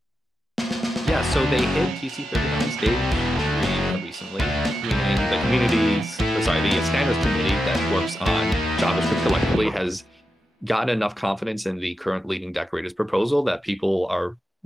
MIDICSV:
0, 0, Header, 1, 6, 480
1, 0, Start_track
1, 0, Key_signature, 1, "minor"
1, 0, Tempo, 510204
1, 1019, Time_signature, 4, 2, 24, 8
1, 4383, Tempo, 515907
1, 11021, End_track
2, 0, Start_track
2, 0, Title_t, "Distorted electric guitar"
2, 0, Program_c, 0, 30
2, 1015, Note_on_c, 0, 40, 86
2, 1023, Note_on_c, 0, 47, 100
2, 1027, Note_on_c, 0, 52, 89
2, 1248, Note_off_c, 0, 47, 0
2, 1249, Note_off_c, 0, 40, 0
2, 1251, Note_off_c, 0, 52, 0
2, 1252, Note_on_c, 0, 50, 90
2, 1255, Note_on_c, 0, 57, 107
2, 1259, Note_on_c, 0, 62, 110
2, 1487, Note_off_c, 0, 50, 0
2, 1487, Note_on_c, 0, 42, 104
2, 1489, Note_off_c, 0, 57, 0
2, 1491, Note_off_c, 0, 62, 0
2, 1492, Note_on_c, 0, 49, 116
2, 1495, Note_on_c, 0, 54, 106
2, 1725, Note_off_c, 0, 42, 0
2, 1727, Note_off_c, 0, 49, 0
2, 1729, Note_off_c, 0, 54, 0
2, 2211, Note_on_c, 0, 50, 81
2, 2212, Note_on_c, 0, 57, 97
2, 2219, Note_on_c, 0, 62, 102
2, 2447, Note_off_c, 0, 50, 0
2, 2448, Note_off_c, 0, 57, 0
2, 2451, Note_off_c, 0, 62, 0
2, 2700, Note_on_c, 0, 48, 88
2, 2704, Note_on_c, 0, 55, 105
2, 2708, Note_on_c, 0, 60, 101
2, 2932, Note_off_c, 0, 48, 0
2, 2933, Note_on_c, 0, 40, 78
2, 2934, Note_off_c, 0, 55, 0
2, 2936, Note_off_c, 0, 60, 0
2, 2940, Note_on_c, 0, 47, 100
2, 2944, Note_on_c, 0, 52, 94
2, 3169, Note_off_c, 0, 40, 0
2, 3172, Note_off_c, 0, 47, 0
2, 3174, Note_off_c, 0, 52, 0
2, 3182, Note_on_c, 0, 50, 94
2, 3186, Note_on_c, 0, 57, 112
2, 3188, Note_on_c, 0, 62, 110
2, 3414, Note_off_c, 0, 50, 0
2, 3416, Note_off_c, 0, 57, 0
2, 3417, Note_off_c, 0, 62, 0
2, 3421, Note_on_c, 0, 42, 99
2, 3427, Note_on_c, 0, 54, 118
2, 3429, Note_on_c, 0, 49, 95
2, 3654, Note_off_c, 0, 42, 0
2, 3657, Note_off_c, 0, 54, 0
2, 3658, Note_off_c, 0, 49, 0
2, 4135, Note_on_c, 0, 50, 97
2, 4143, Note_on_c, 0, 57, 99
2, 4144, Note_on_c, 0, 62, 110
2, 4373, Note_off_c, 0, 50, 0
2, 4377, Note_off_c, 0, 57, 0
2, 4378, Note_off_c, 0, 62, 0
2, 4620, Note_on_c, 0, 48, 104
2, 4624, Note_on_c, 0, 55, 100
2, 4628, Note_on_c, 0, 60, 114
2, 4854, Note_off_c, 0, 48, 0
2, 4856, Note_off_c, 0, 55, 0
2, 4858, Note_off_c, 0, 60, 0
2, 4865, Note_on_c, 0, 51, 91
2, 4865, Note_on_c, 0, 58, 101
2, 4872, Note_on_c, 0, 63, 103
2, 5096, Note_off_c, 0, 51, 0
2, 5096, Note_off_c, 0, 58, 0
2, 5100, Note_off_c, 0, 63, 0
2, 5100, Note_on_c, 0, 48, 106
2, 5100, Note_on_c, 0, 55, 110
2, 5104, Note_on_c, 0, 60, 115
2, 5334, Note_off_c, 0, 48, 0
2, 5334, Note_off_c, 0, 55, 0
2, 5336, Note_off_c, 0, 60, 0
2, 5338, Note_on_c, 0, 52, 98
2, 5340, Note_on_c, 0, 59, 107
2, 5344, Note_on_c, 0, 64, 110
2, 5573, Note_off_c, 0, 52, 0
2, 5574, Note_off_c, 0, 59, 0
2, 5576, Note_off_c, 0, 64, 0
2, 5818, Note_on_c, 0, 57, 94
2, 5823, Note_on_c, 0, 64, 109
2, 5827, Note_on_c, 0, 69, 101
2, 6051, Note_off_c, 0, 57, 0
2, 6052, Note_on_c, 0, 51, 97
2, 6055, Note_off_c, 0, 64, 0
2, 6055, Note_on_c, 0, 58, 104
2, 6057, Note_off_c, 0, 69, 0
2, 6059, Note_on_c, 0, 63, 103
2, 6290, Note_off_c, 0, 51, 0
2, 6291, Note_off_c, 0, 58, 0
2, 6293, Note_off_c, 0, 63, 0
2, 6294, Note_on_c, 0, 52, 89
2, 6300, Note_on_c, 0, 59, 94
2, 6303, Note_on_c, 0, 64, 101
2, 6771, Note_off_c, 0, 52, 0
2, 6774, Note_off_c, 0, 59, 0
2, 6776, Note_off_c, 0, 64, 0
2, 6781, Note_on_c, 0, 51, 91
2, 6785, Note_on_c, 0, 63, 98
2, 6786, Note_on_c, 0, 58, 92
2, 7015, Note_off_c, 0, 51, 0
2, 7017, Note_off_c, 0, 58, 0
2, 7017, Note_off_c, 0, 63, 0
2, 7019, Note_on_c, 0, 48, 103
2, 7030, Note_on_c, 0, 55, 106
2, 7034, Note_on_c, 0, 60, 105
2, 7254, Note_off_c, 0, 48, 0
2, 7259, Note_off_c, 0, 55, 0
2, 7259, Note_on_c, 0, 52, 97
2, 7262, Note_off_c, 0, 60, 0
2, 7263, Note_on_c, 0, 59, 110
2, 7273, Note_on_c, 0, 64, 113
2, 7494, Note_off_c, 0, 52, 0
2, 7496, Note_off_c, 0, 59, 0
2, 7501, Note_off_c, 0, 64, 0
2, 7733, Note_on_c, 0, 57, 91
2, 7733, Note_on_c, 0, 64, 102
2, 7743, Note_on_c, 0, 69, 106
2, 7972, Note_off_c, 0, 57, 0
2, 7972, Note_off_c, 0, 64, 0
2, 7974, Note_on_c, 0, 51, 105
2, 7976, Note_on_c, 0, 58, 94
2, 7977, Note_off_c, 0, 69, 0
2, 7982, Note_on_c, 0, 63, 104
2, 8212, Note_off_c, 0, 51, 0
2, 8213, Note_off_c, 0, 58, 0
2, 8216, Note_off_c, 0, 63, 0
2, 8218, Note_on_c, 0, 52, 87
2, 8223, Note_on_c, 0, 59, 88
2, 8226, Note_on_c, 0, 64, 98
2, 8695, Note_off_c, 0, 52, 0
2, 8697, Note_off_c, 0, 59, 0
2, 8699, Note_off_c, 0, 64, 0
2, 8702, Note_on_c, 0, 40, 86
2, 8711, Note_on_c, 0, 47, 103
2, 8718, Note_on_c, 0, 52, 106
2, 8896, Note_off_c, 0, 40, 0
2, 8900, Note_off_c, 0, 47, 0
2, 8904, Note_off_c, 0, 52, 0
2, 11021, End_track
3, 0, Start_track
3, 0, Title_t, "Picked electric bass"
3, 0, Program_c, 1, 34
3, 1018, Note_on_c, 1, 28, 105
3, 1241, Note_off_c, 1, 28, 0
3, 1256, Note_on_c, 1, 38, 96
3, 1480, Note_off_c, 1, 38, 0
3, 1492, Note_on_c, 1, 30, 89
3, 1718, Note_off_c, 1, 30, 0
3, 2214, Note_on_c, 1, 38, 84
3, 2439, Note_off_c, 1, 38, 0
3, 2697, Note_on_c, 1, 36, 91
3, 2921, Note_off_c, 1, 36, 0
3, 2936, Note_on_c, 1, 28, 100
3, 3161, Note_off_c, 1, 28, 0
3, 3173, Note_on_c, 1, 38, 91
3, 3400, Note_off_c, 1, 38, 0
3, 3417, Note_on_c, 1, 30, 102
3, 3642, Note_off_c, 1, 30, 0
3, 4137, Note_on_c, 1, 38, 97
3, 4364, Note_off_c, 1, 38, 0
3, 4618, Note_on_c, 1, 36, 101
3, 4843, Note_off_c, 1, 36, 0
3, 4862, Note_on_c, 1, 39, 106
3, 5085, Note_off_c, 1, 39, 0
3, 5104, Note_on_c, 1, 36, 100
3, 5326, Note_off_c, 1, 36, 0
3, 5343, Note_on_c, 1, 40, 110
3, 5566, Note_off_c, 1, 40, 0
3, 5820, Note_on_c, 1, 45, 93
3, 6044, Note_off_c, 1, 45, 0
3, 6059, Note_on_c, 1, 39, 88
3, 6283, Note_off_c, 1, 39, 0
3, 6297, Note_on_c, 1, 40, 80
3, 6746, Note_off_c, 1, 40, 0
3, 6777, Note_on_c, 1, 39, 107
3, 7003, Note_off_c, 1, 39, 0
3, 7018, Note_on_c, 1, 36, 106
3, 7244, Note_off_c, 1, 36, 0
3, 7260, Note_on_c, 1, 40, 102
3, 7485, Note_off_c, 1, 40, 0
3, 7743, Note_on_c, 1, 45, 87
3, 7967, Note_off_c, 1, 45, 0
3, 7976, Note_on_c, 1, 39, 87
3, 8204, Note_off_c, 1, 39, 0
3, 8220, Note_on_c, 1, 40, 85
3, 8669, Note_off_c, 1, 40, 0
3, 8700, Note_on_c, 1, 28, 100
3, 8926, Note_off_c, 1, 28, 0
3, 11021, End_track
4, 0, Start_track
4, 0, Title_t, "Muted distorted electric guitar strokes"
4, 2460, Note_on_c, 9, 29, 61
4, 2554, Note_off_c, 9, 29, 0
4, 4381, Note_on_c, 9, 29, 68
4, 4474, Note_off_c, 9, 29, 0
4, 11021, End_track
5, 0, Start_track
5, 0, Title_t, "Muted picked electric bass strokes"
5, 2455, Note_on_c, 9, 29, 35
5, 2550, Note_off_c, 9, 29, 0
5, 4385, Note_on_c, 9, 29, 37
5, 4478, Note_off_c, 9, 29, 0
5, 11021, End_track
6, 0, Start_track
6, 0, Title_t, "Drums"
6, 546, Note_on_c, 9, 38, 81
6, 640, Note_off_c, 9, 38, 0
6, 665, Note_on_c, 9, 38, 81
6, 759, Note_off_c, 9, 38, 0
6, 783, Note_on_c, 9, 38, 88
6, 877, Note_off_c, 9, 38, 0
6, 902, Note_on_c, 9, 38, 93
6, 996, Note_off_c, 9, 38, 0
6, 1013, Note_on_c, 9, 49, 52
6, 1015, Note_on_c, 9, 36, 99
6, 1107, Note_off_c, 9, 49, 0
6, 1110, Note_off_c, 9, 36, 0
6, 1254, Note_on_c, 9, 36, 119
6, 1348, Note_off_c, 9, 36, 0
6, 1488, Note_on_c, 9, 49, 77
6, 1495, Note_on_c, 9, 38, 127
6, 1582, Note_off_c, 9, 49, 0
6, 1589, Note_off_c, 9, 38, 0
6, 1968, Note_on_c, 9, 49, 63
6, 2062, Note_off_c, 9, 49, 0
6, 2212, Note_on_c, 9, 36, 105
6, 2306, Note_off_c, 9, 36, 0
6, 2446, Note_on_c, 9, 49, 75
6, 2453, Note_on_c, 9, 38, 117
6, 2541, Note_off_c, 9, 49, 0
6, 2547, Note_off_c, 9, 38, 0
6, 2692, Note_on_c, 9, 36, 99
6, 2786, Note_off_c, 9, 36, 0
6, 2933, Note_on_c, 9, 36, 105
6, 2933, Note_on_c, 9, 49, 60
6, 3027, Note_off_c, 9, 36, 0
6, 3027, Note_off_c, 9, 49, 0
6, 3178, Note_on_c, 9, 38, 31
6, 3272, Note_off_c, 9, 38, 0
6, 3409, Note_on_c, 9, 49, 64
6, 3416, Note_on_c, 9, 38, 124
6, 3503, Note_off_c, 9, 49, 0
6, 3510, Note_off_c, 9, 38, 0
6, 3894, Note_on_c, 9, 49, 54
6, 3988, Note_off_c, 9, 49, 0
6, 4138, Note_on_c, 9, 36, 109
6, 4232, Note_off_c, 9, 36, 0
6, 4371, Note_on_c, 9, 49, 64
6, 4377, Note_on_c, 9, 38, 110
6, 4464, Note_off_c, 9, 49, 0
6, 4471, Note_off_c, 9, 38, 0
6, 4618, Note_on_c, 9, 36, 105
6, 4711, Note_off_c, 9, 36, 0
6, 4857, Note_on_c, 9, 36, 100
6, 4858, Note_on_c, 9, 49, 53
6, 4950, Note_off_c, 9, 36, 0
6, 4951, Note_off_c, 9, 49, 0
6, 5336, Note_on_c, 9, 49, 61
6, 5343, Note_on_c, 9, 38, 127
6, 5429, Note_off_c, 9, 49, 0
6, 5436, Note_off_c, 9, 38, 0
6, 5810, Note_on_c, 9, 49, 66
6, 5816, Note_on_c, 9, 36, 100
6, 5903, Note_off_c, 9, 49, 0
6, 5909, Note_off_c, 9, 36, 0
6, 6056, Note_on_c, 9, 36, 103
6, 6149, Note_off_c, 9, 36, 0
6, 6289, Note_on_c, 9, 49, 72
6, 6295, Note_on_c, 9, 38, 127
6, 6382, Note_off_c, 9, 49, 0
6, 6388, Note_off_c, 9, 38, 0
6, 6778, Note_on_c, 9, 36, 106
6, 6780, Note_on_c, 9, 49, 59
6, 6871, Note_off_c, 9, 36, 0
6, 6873, Note_off_c, 9, 49, 0
6, 7018, Note_on_c, 9, 36, 106
6, 7111, Note_off_c, 9, 36, 0
6, 7253, Note_on_c, 9, 49, 70
6, 7260, Note_on_c, 9, 38, 115
6, 7346, Note_off_c, 9, 49, 0
6, 7353, Note_off_c, 9, 38, 0
6, 7737, Note_on_c, 9, 36, 94
6, 7737, Note_on_c, 9, 49, 52
6, 7830, Note_off_c, 9, 36, 0
6, 7830, Note_off_c, 9, 49, 0
6, 7978, Note_on_c, 9, 36, 113
6, 8071, Note_off_c, 9, 36, 0
6, 8222, Note_on_c, 9, 38, 73
6, 8315, Note_off_c, 9, 38, 0
6, 8462, Note_on_c, 9, 38, 96
6, 8555, Note_off_c, 9, 38, 0
6, 8580, Note_on_c, 9, 38, 92
6, 8673, Note_off_c, 9, 38, 0
6, 8695, Note_on_c, 9, 43, 93
6, 8695, Note_on_c, 9, 49, 73
6, 8697, Note_on_c, 9, 36, 100
6, 8788, Note_off_c, 9, 43, 0
6, 8788, Note_off_c, 9, 49, 0
6, 8790, Note_off_c, 9, 36, 0
6, 11021, End_track
0, 0, End_of_file